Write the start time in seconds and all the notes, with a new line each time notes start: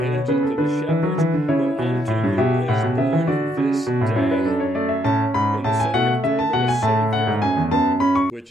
Already playing: B3 D5
0.00 B2
0.13 C#5
0.28 C#3 B4
0.43 A4
0.58 D3 D4 B4
0.89 E3
1.03 F#3
1.18 E3
1.34 D3
1.48 C#3 E4 C#5
1.78 B2
2.08 A2
2.24 G2
2.38 B2 G4 E5
2.68 A2 F#5
2.83 B2
2.98 C#3 E5
3.13 E3
3.27 D3 F#4 D5
3.57 C#3
3.87 B2
4.01 A2
4.16 F#2 E4 C#5
4.31 B4
4.45 D4 A4
4.60 C#5
4.75 A3 D5
4.89 E5
5.04 A2 C#4 A5
5.34 G#2 B5
5.64 A2 A5
5.80 G#5
5.94 B2 A3 F#5
6.24 C#3 E5
6.39 A5
6.53 B2 F#5
6.68 G#5
6.82 A2 A3 A5
7.13 F#5
7.27 G#2
7.42 F#2 G#5
7.57 E2
7.71 F#2 B3 A5
8.00 C#4 B5
8.15 C#6